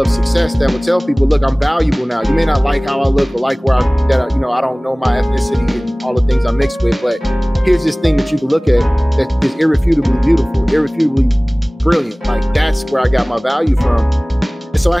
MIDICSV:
0, 0, Header, 1, 5, 480
1, 0, Start_track
1, 0, Key_signature, -5, "minor"
1, 0, Tempo, 625000
1, 42, Time_signature, 4, 2, 24, 8
1, 11504, End_track
2, 0, Start_track
2, 0, Title_t, "Upright piano"
2, 0, Program_c, 0, 0
2, 3888, Note_on_c, 0, 68, 113
2, 4239, Note_off_c, 0, 68, 0
2, 4247, Note_on_c, 0, 70, 74
2, 4468, Note_off_c, 0, 70, 0
2, 4842, Note_on_c, 0, 70, 89
2, 5058, Note_off_c, 0, 70, 0
2, 5078, Note_on_c, 0, 73, 82
2, 5434, Note_off_c, 0, 73, 0
2, 5802, Note_on_c, 0, 72, 95
2, 6156, Note_off_c, 0, 72, 0
2, 6181, Note_on_c, 0, 75, 84
2, 6396, Note_off_c, 0, 75, 0
2, 11504, End_track
3, 0, Start_track
3, 0, Title_t, "Harp"
3, 0, Program_c, 1, 46
3, 18, Note_on_c, 1, 53, 75
3, 32, Note_on_c, 1, 58, 78
3, 46, Note_on_c, 1, 60, 72
3, 60, Note_on_c, 1, 61, 65
3, 75, Note_on_c, 1, 68, 85
3, 1684, Note_off_c, 1, 53, 0
3, 1693, Note_on_c, 1, 53, 76
3, 1707, Note_on_c, 1, 56, 70
3, 1719, Note_off_c, 1, 60, 0
3, 1722, Note_on_c, 1, 60, 69
3, 1736, Note_on_c, 1, 63, 73
3, 1750, Note_on_c, 1, 67, 79
3, 1768, Note_off_c, 1, 61, 0
3, 1796, Note_off_c, 1, 68, 0
3, 2501, Note_off_c, 1, 58, 0
3, 2895, Note_on_c, 1, 52, 82
3, 2908, Note_on_c, 1, 59, 72
3, 2923, Note_on_c, 1, 61, 74
3, 2934, Note_off_c, 1, 63, 0
3, 2937, Note_on_c, 1, 63, 72
3, 2951, Note_on_c, 1, 68, 83
3, 2954, Note_off_c, 1, 60, 0
3, 2960, Note_off_c, 1, 53, 0
3, 2960, Note_off_c, 1, 56, 0
3, 2997, Note_off_c, 1, 67, 0
3, 3859, Note_on_c, 1, 53, 72
3, 3874, Note_on_c, 1, 58, 76
3, 3888, Note_on_c, 1, 56, 75
3, 3899, Note_off_c, 1, 61, 0
3, 3902, Note_on_c, 1, 61, 68
3, 3914, Note_off_c, 1, 68, 0
3, 3917, Note_on_c, 1, 68, 86
3, 3920, Note_off_c, 1, 52, 0
3, 3920, Note_off_c, 1, 59, 0
3, 5013, Note_off_c, 1, 63, 0
3, 5525, Note_off_c, 1, 53, 0
3, 5534, Note_on_c, 1, 53, 76
3, 5539, Note_off_c, 1, 56, 0
3, 5548, Note_on_c, 1, 56, 74
3, 5563, Note_on_c, 1, 60, 69
3, 5577, Note_on_c, 1, 63, 70
3, 5591, Note_on_c, 1, 67, 80
3, 5609, Note_off_c, 1, 61, 0
3, 5638, Note_off_c, 1, 68, 0
3, 6343, Note_off_c, 1, 58, 0
3, 6733, Note_on_c, 1, 52, 81
3, 6747, Note_on_c, 1, 59, 71
3, 6762, Note_on_c, 1, 61, 70
3, 6773, Note_off_c, 1, 63, 0
3, 6776, Note_on_c, 1, 63, 74
3, 6791, Note_on_c, 1, 68, 84
3, 6793, Note_off_c, 1, 60, 0
3, 6800, Note_off_c, 1, 53, 0
3, 6800, Note_off_c, 1, 56, 0
3, 6837, Note_off_c, 1, 67, 0
3, 7697, Note_on_c, 1, 53, 77
3, 7712, Note_on_c, 1, 58, 76
3, 7726, Note_on_c, 1, 60, 72
3, 7738, Note_off_c, 1, 61, 0
3, 7741, Note_on_c, 1, 61, 65
3, 7752, Note_off_c, 1, 68, 0
3, 7755, Note_on_c, 1, 68, 86
3, 7758, Note_off_c, 1, 59, 0
3, 7760, Note_off_c, 1, 52, 0
3, 8852, Note_off_c, 1, 63, 0
3, 9364, Note_off_c, 1, 53, 0
3, 9374, Note_on_c, 1, 53, 76
3, 9388, Note_on_c, 1, 56, 73
3, 9399, Note_off_c, 1, 60, 0
3, 9402, Note_on_c, 1, 60, 69
3, 9417, Note_on_c, 1, 63, 70
3, 9431, Note_on_c, 1, 67, 78
3, 9448, Note_off_c, 1, 61, 0
3, 9477, Note_off_c, 1, 68, 0
3, 10181, Note_off_c, 1, 58, 0
3, 10575, Note_on_c, 1, 52, 81
3, 10590, Note_on_c, 1, 59, 72
3, 10604, Note_on_c, 1, 61, 69
3, 10614, Note_off_c, 1, 63, 0
3, 10617, Note_on_c, 1, 63, 72
3, 10632, Note_on_c, 1, 68, 80
3, 10636, Note_off_c, 1, 60, 0
3, 10640, Note_off_c, 1, 53, 0
3, 10640, Note_off_c, 1, 56, 0
3, 10678, Note_off_c, 1, 67, 0
3, 11504, Note_off_c, 1, 52, 0
3, 11504, Note_off_c, 1, 59, 0
3, 11504, Note_off_c, 1, 61, 0
3, 11504, Note_off_c, 1, 63, 0
3, 11504, Note_off_c, 1, 68, 0
3, 11504, End_track
4, 0, Start_track
4, 0, Title_t, "Sub bass"
4, 0, Program_c, 2, 38
4, 42, Note_on_c, 2, 34, 110
4, 342, Note_off_c, 2, 34, 0
4, 418, Note_on_c, 2, 34, 93
4, 501, Note_off_c, 2, 34, 0
4, 900, Note_on_c, 2, 32, 84
4, 1281, Note_off_c, 2, 32, 0
4, 1379, Note_on_c, 2, 34, 91
4, 1461, Note_off_c, 2, 34, 0
4, 1721, Note_on_c, 2, 29, 102
4, 2103, Note_off_c, 2, 29, 0
4, 2820, Note_on_c, 2, 32, 97
4, 2902, Note_off_c, 2, 32, 0
4, 2924, Note_on_c, 2, 37, 114
4, 3223, Note_off_c, 2, 37, 0
4, 3300, Note_on_c, 2, 35, 89
4, 3382, Note_off_c, 2, 35, 0
4, 3883, Note_on_c, 2, 34, 110
4, 4182, Note_off_c, 2, 34, 0
4, 4258, Note_on_c, 2, 34, 92
4, 4340, Note_off_c, 2, 34, 0
4, 4740, Note_on_c, 2, 32, 82
4, 5121, Note_off_c, 2, 32, 0
4, 5219, Note_on_c, 2, 34, 88
4, 5301, Note_off_c, 2, 34, 0
4, 5563, Note_on_c, 2, 29, 103
4, 5944, Note_off_c, 2, 29, 0
4, 6659, Note_on_c, 2, 32, 97
4, 6741, Note_off_c, 2, 32, 0
4, 6764, Note_on_c, 2, 37, 117
4, 7063, Note_off_c, 2, 37, 0
4, 7139, Note_on_c, 2, 35, 87
4, 7221, Note_off_c, 2, 35, 0
4, 7481, Note_on_c, 2, 35, 100
4, 7591, Note_off_c, 2, 35, 0
4, 7721, Note_on_c, 2, 34, 112
4, 8021, Note_off_c, 2, 34, 0
4, 8098, Note_on_c, 2, 34, 92
4, 8180, Note_off_c, 2, 34, 0
4, 8580, Note_on_c, 2, 32, 88
4, 8961, Note_off_c, 2, 32, 0
4, 9060, Note_on_c, 2, 34, 92
4, 9141, Note_off_c, 2, 34, 0
4, 9403, Note_on_c, 2, 29, 101
4, 9784, Note_off_c, 2, 29, 0
4, 10500, Note_on_c, 2, 32, 96
4, 10582, Note_off_c, 2, 32, 0
4, 10605, Note_on_c, 2, 37, 118
4, 10903, Note_off_c, 2, 37, 0
4, 10981, Note_on_c, 2, 35, 87
4, 11062, Note_off_c, 2, 35, 0
4, 11322, Note_on_c, 2, 35, 97
4, 11431, Note_off_c, 2, 35, 0
4, 11504, End_track
5, 0, Start_track
5, 0, Title_t, "Drums"
5, 39, Note_on_c, 9, 42, 101
5, 42, Note_on_c, 9, 36, 116
5, 116, Note_off_c, 9, 42, 0
5, 118, Note_off_c, 9, 36, 0
5, 176, Note_on_c, 9, 42, 56
5, 252, Note_off_c, 9, 42, 0
5, 287, Note_on_c, 9, 42, 82
5, 364, Note_off_c, 9, 42, 0
5, 418, Note_on_c, 9, 36, 81
5, 421, Note_on_c, 9, 42, 60
5, 495, Note_off_c, 9, 36, 0
5, 498, Note_off_c, 9, 42, 0
5, 525, Note_on_c, 9, 38, 120
5, 528, Note_on_c, 9, 42, 85
5, 602, Note_off_c, 9, 38, 0
5, 604, Note_off_c, 9, 42, 0
5, 670, Note_on_c, 9, 42, 51
5, 747, Note_off_c, 9, 42, 0
5, 768, Note_on_c, 9, 42, 70
5, 844, Note_off_c, 9, 42, 0
5, 899, Note_on_c, 9, 42, 50
5, 900, Note_on_c, 9, 36, 97
5, 976, Note_off_c, 9, 42, 0
5, 977, Note_off_c, 9, 36, 0
5, 1004, Note_on_c, 9, 42, 90
5, 1081, Note_off_c, 9, 42, 0
5, 1137, Note_on_c, 9, 42, 50
5, 1213, Note_off_c, 9, 42, 0
5, 1244, Note_on_c, 9, 42, 84
5, 1321, Note_off_c, 9, 42, 0
5, 1382, Note_on_c, 9, 42, 46
5, 1459, Note_off_c, 9, 42, 0
5, 1477, Note_on_c, 9, 38, 121
5, 1484, Note_on_c, 9, 42, 90
5, 1554, Note_off_c, 9, 38, 0
5, 1561, Note_off_c, 9, 42, 0
5, 1621, Note_on_c, 9, 42, 58
5, 1697, Note_off_c, 9, 42, 0
5, 1725, Note_on_c, 9, 42, 72
5, 1802, Note_off_c, 9, 42, 0
5, 1859, Note_on_c, 9, 42, 50
5, 1936, Note_off_c, 9, 42, 0
5, 1960, Note_on_c, 9, 42, 102
5, 1962, Note_on_c, 9, 36, 114
5, 2037, Note_off_c, 9, 42, 0
5, 2039, Note_off_c, 9, 36, 0
5, 2097, Note_on_c, 9, 42, 56
5, 2174, Note_off_c, 9, 42, 0
5, 2209, Note_on_c, 9, 42, 79
5, 2286, Note_off_c, 9, 42, 0
5, 2339, Note_on_c, 9, 36, 85
5, 2343, Note_on_c, 9, 42, 60
5, 2416, Note_off_c, 9, 36, 0
5, 2420, Note_off_c, 9, 42, 0
5, 2445, Note_on_c, 9, 38, 121
5, 2448, Note_on_c, 9, 42, 86
5, 2522, Note_off_c, 9, 38, 0
5, 2525, Note_off_c, 9, 42, 0
5, 2592, Note_on_c, 9, 42, 51
5, 2669, Note_off_c, 9, 42, 0
5, 2688, Note_on_c, 9, 42, 73
5, 2765, Note_off_c, 9, 42, 0
5, 2819, Note_on_c, 9, 42, 49
5, 2820, Note_on_c, 9, 36, 95
5, 2896, Note_off_c, 9, 42, 0
5, 2897, Note_off_c, 9, 36, 0
5, 2924, Note_on_c, 9, 36, 99
5, 2924, Note_on_c, 9, 42, 89
5, 3001, Note_off_c, 9, 36, 0
5, 3001, Note_off_c, 9, 42, 0
5, 3057, Note_on_c, 9, 42, 49
5, 3133, Note_off_c, 9, 42, 0
5, 3163, Note_on_c, 9, 42, 82
5, 3240, Note_off_c, 9, 42, 0
5, 3302, Note_on_c, 9, 42, 44
5, 3378, Note_off_c, 9, 42, 0
5, 3880, Note_on_c, 9, 42, 103
5, 3882, Note_on_c, 9, 36, 108
5, 3957, Note_off_c, 9, 42, 0
5, 3959, Note_off_c, 9, 36, 0
5, 4016, Note_on_c, 9, 42, 57
5, 4093, Note_off_c, 9, 42, 0
5, 4128, Note_on_c, 9, 42, 78
5, 4205, Note_off_c, 9, 42, 0
5, 4258, Note_on_c, 9, 36, 81
5, 4262, Note_on_c, 9, 42, 60
5, 4335, Note_off_c, 9, 36, 0
5, 4338, Note_off_c, 9, 42, 0
5, 4365, Note_on_c, 9, 38, 116
5, 4368, Note_on_c, 9, 42, 83
5, 4442, Note_off_c, 9, 38, 0
5, 4444, Note_off_c, 9, 42, 0
5, 4511, Note_on_c, 9, 42, 49
5, 4588, Note_off_c, 9, 42, 0
5, 4608, Note_on_c, 9, 42, 73
5, 4685, Note_off_c, 9, 42, 0
5, 4739, Note_on_c, 9, 42, 51
5, 4740, Note_on_c, 9, 36, 98
5, 4816, Note_off_c, 9, 42, 0
5, 4817, Note_off_c, 9, 36, 0
5, 4844, Note_on_c, 9, 42, 84
5, 4921, Note_off_c, 9, 42, 0
5, 4977, Note_on_c, 9, 42, 49
5, 5054, Note_off_c, 9, 42, 0
5, 5084, Note_on_c, 9, 42, 84
5, 5161, Note_off_c, 9, 42, 0
5, 5222, Note_on_c, 9, 42, 44
5, 5299, Note_off_c, 9, 42, 0
5, 5316, Note_on_c, 9, 38, 121
5, 5324, Note_on_c, 9, 42, 91
5, 5393, Note_off_c, 9, 38, 0
5, 5401, Note_off_c, 9, 42, 0
5, 5461, Note_on_c, 9, 42, 59
5, 5537, Note_off_c, 9, 42, 0
5, 5566, Note_on_c, 9, 42, 74
5, 5643, Note_off_c, 9, 42, 0
5, 5700, Note_on_c, 9, 42, 49
5, 5777, Note_off_c, 9, 42, 0
5, 5800, Note_on_c, 9, 42, 100
5, 5802, Note_on_c, 9, 36, 113
5, 5877, Note_off_c, 9, 42, 0
5, 5879, Note_off_c, 9, 36, 0
5, 5937, Note_on_c, 9, 42, 55
5, 6014, Note_off_c, 9, 42, 0
5, 6049, Note_on_c, 9, 42, 78
5, 6125, Note_off_c, 9, 42, 0
5, 6178, Note_on_c, 9, 36, 80
5, 6182, Note_on_c, 9, 42, 62
5, 6255, Note_off_c, 9, 36, 0
5, 6259, Note_off_c, 9, 42, 0
5, 6286, Note_on_c, 9, 38, 118
5, 6289, Note_on_c, 9, 42, 87
5, 6363, Note_off_c, 9, 38, 0
5, 6365, Note_off_c, 9, 42, 0
5, 6432, Note_on_c, 9, 42, 51
5, 6509, Note_off_c, 9, 42, 0
5, 6527, Note_on_c, 9, 42, 70
5, 6604, Note_off_c, 9, 42, 0
5, 6658, Note_on_c, 9, 42, 52
5, 6659, Note_on_c, 9, 36, 97
5, 6735, Note_off_c, 9, 42, 0
5, 6736, Note_off_c, 9, 36, 0
5, 6763, Note_on_c, 9, 36, 98
5, 6764, Note_on_c, 9, 42, 85
5, 6840, Note_off_c, 9, 36, 0
5, 6840, Note_off_c, 9, 42, 0
5, 6896, Note_on_c, 9, 42, 51
5, 6973, Note_off_c, 9, 42, 0
5, 7003, Note_on_c, 9, 42, 83
5, 7079, Note_off_c, 9, 42, 0
5, 7140, Note_on_c, 9, 42, 46
5, 7217, Note_off_c, 9, 42, 0
5, 7235, Note_on_c, 9, 38, 119
5, 7242, Note_on_c, 9, 42, 92
5, 7312, Note_off_c, 9, 38, 0
5, 7319, Note_off_c, 9, 42, 0
5, 7380, Note_on_c, 9, 42, 60
5, 7456, Note_off_c, 9, 42, 0
5, 7481, Note_on_c, 9, 36, 101
5, 7484, Note_on_c, 9, 42, 71
5, 7558, Note_off_c, 9, 36, 0
5, 7561, Note_off_c, 9, 42, 0
5, 7618, Note_on_c, 9, 42, 49
5, 7695, Note_off_c, 9, 42, 0
5, 7719, Note_on_c, 9, 42, 102
5, 7721, Note_on_c, 9, 36, 113
5, 7795, Note_off_c, 9, 42, 0
5, 7798, Note_off_c, 9, 36, 0
5, 7855, Note_on_c, 9, 42, 56
5, 7932, Note_off_c, 9, 42, 0
5, 7967, Note_on_c, 9, 42, 79
5, 8044, Note_off_c, 9, 42, 0
5, 8097, Note_on_c, 9, 36, 84
5, 8100, Note_on_c, 9, 42, 61
5, 8174, Note_off_c, 9, 36, 0
5, 8177, Note_off_c, 9, 42, 0
5, 8203, Note_on_c, 9, 38, 117
5, 8206, Note_on_c, 9, 42, 86
5, 8280, Note_off_c, 9, 38, 0
5, 8282, Note_off_c, 9, 42, 0
5, 8350, Note_on_c, 9, 42, 50
5, 8427, Note_off_c, 9, 42, 0
5, 8447, Note_on_c, 9, 42, 74
5, 8524, Note_off_c, 9, 42, 0
5, 8578, Note_on_c, 9, 42, 49
5, 8579, Note_on_c, 9, 36, 96
5, 8655, Note_off_c, 9, 42, 0
5, 8656, Note_off_c, 9, 36, 0
5, 8684, Note_on_c, 9, 42, 87
5, 8761, Note_off_c, 9, 42, 0
5, 8817, Note_on_c, 9, 42, 49
5, 8894, Note_off_c, 9, 42, 0
5, 8924, Note_on_c, 9, 42, 83
5, 9001, Note_off_c, 9, 42, 0
5, 9062, Note_on_c, 9, 42, 45
5, 9138, Note_off_c, 9, 42, 0
5, 9156, Note_on_c, 9, 38, 123
5, 9164, Note_on_c, 9, 42, 94
5, 9233, Note_off_c, 9, 38, 0
5, 9241, Note_off_c, 9, 42, 0
5, 9300, Note_on_c, 9, 42, 60
5, 9377, Note_off_c, 9, 42, 0
5, 9405, Note_on_c, 9, 42, 72
5, 9481, Note_off_c, 9, 42, 0
5, 9539, Note_on_c, 9, 42, 51
5, 9616, Note_off_c, 9, 42, 0
5, 9640, Note_on_c, 9, 42, 103
5, 9642, Note_on_c, 9, 36, 115
5, 9717, Note_off_c, 9, 42, 0
5, 9719, Note_off_c, 9, 36, 0
5, 9776, Note_on_c, 9, 42, 56
5, 9853, Note_off_c, 9, 42, 0
5, 9888, Note_on_c, 9, 42, 78
5, 9965, Note_off_c, 9, 42, 0
5, 10018, Note_on_c, 9, 36, 84
5, 10022, Note_on_c, 9, 42, 61
5, 10095, Note_off_c, 9, 36, 0
5, 10099, Note_off_c, 9, 42, 0
5, 10125, Note_on_c, 9, 38, 119
5, 10128, Note_on_c, 9, 42, 84
5, 10202, Note_off_c, 9, 38, 0
5, 10205, Note_off_c, 9, 42, 0
5, 10271, Note_on_c, 9, 42, 52
5, 10348, Note_off_c, 9, 42, 0
5, 10367, Note_on_c, 9, 42, 76
5, 10444, Note_off_c, 9, 42, 0
5, 10498, Note_on_c, 9, 42, 48
5, 10500, Note_on_c, 9, 36, 93
5, 10575, Note_off_c, 9, 42, 0
5, 10577, Note_off_c, 9, 36, 0
5, 10604, Note_on_c, 9, 36, 99
5, 10604, Note_on_c, 9, 42, 83
5, 10681, Note_off_c, 9, 36, 0
5, 10681, Note_off_c, 9, 42, 0
5, 10737, Note_on_c, 9, 42, 51
5, 10814, Note_off_c, 9, 42, 0
5, 10843, Note_on_c, 9, 42, 82
5, 10920, Note_off_c, 9, 42, 0
5, 10982, Note_on_c, 9, 42, 44
5, 11059, Note_off_c, 9, 42, 0
5, 11076, Note_on_c, 9, 38, 121
5, 11083, Note_on_c, 9, 42, 91
5, 11153, Note_off_c, 9, 38, 0
5, 11160, Note_off_c, 9, 42, 0
5, 11220, Note_on_c, 9, 42, 61
5, 11297, Note_off_c, 9, 42, 0
5, 11319, Note_on_c, 9, 38, 40
5, 11321, Note_on_c, 9, 36, 101
5, 11324, Note_on_c, 9, 42, 76
5, 11396, Note_off_c, 9, 38, 0
5, 11398, Note_off_c, 9, 36, 0
5, 11401, Note_off_c, 9, 42, 0
5, 11458, Note_on_c, 9, 42, 50
5, 11504, Note_off_c, 9, 42, 0
5, 11504, End_track
0, 0, End_of_file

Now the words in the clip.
of success that would tell people, look, I'm valuable now. You may not like how I look or like where I, that, you know, I don't know my ethnicity and all the things I mix with, but here's this thing that you can look at that is irrefutably beautiful, irrefutably brilliant. Like that's where I got my value from. And so I